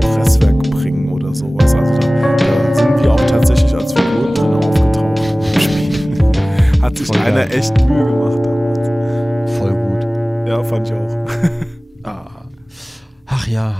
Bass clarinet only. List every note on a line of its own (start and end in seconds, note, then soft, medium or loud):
0.02 0.34 A2 loud
1.60 2.99 A#2 loud
3.04 3.16 A2 medium
3.18 3.50 A#2 medium
4.37 5.87 A2 loud
6.20 6.32 A2 medium
6.34 6.66 G2 medium
7.53 7.85 A2 medium
7.92 11.83 A#2 medium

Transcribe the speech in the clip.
Presswerk bringen oder sowas. Also da, da sind wir auch Mhm. tatsächlich als Figuren drin aufgetaucht in dem Spiel. Hat sich Voll einer geil. echt Mühe gemacht damals. Voll gut. Ja, fand ich auch. Ah. Ach ja,